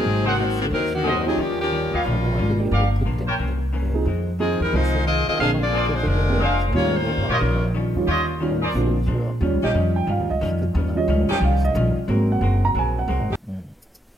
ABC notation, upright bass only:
X:1
M:4/4
L:1/8
Q:"Swing" 1/4=179
K:Ebmix
V:1 name="Upright bass" clef=bass
A,,,4 E,,4 | E,,3 =D,, B,,,2 A,,,2 | G,,,2 B,,,2 C,,4 | F,,3 _F,, C,,3 z |
B,,,4 F,,,4 | E,,2- (3E,, G,, B,, B,,,3 _F,, | E,,4 B,,,2 B,,2 | (3E,, D,, B,,, F,,2 (3G,, E,, D,, F,,2 |
E,,2 D,, z C,,2 B,,, z | A,,,2 _G,,,2 B,,,2 (3C,, A,,, G,,, |]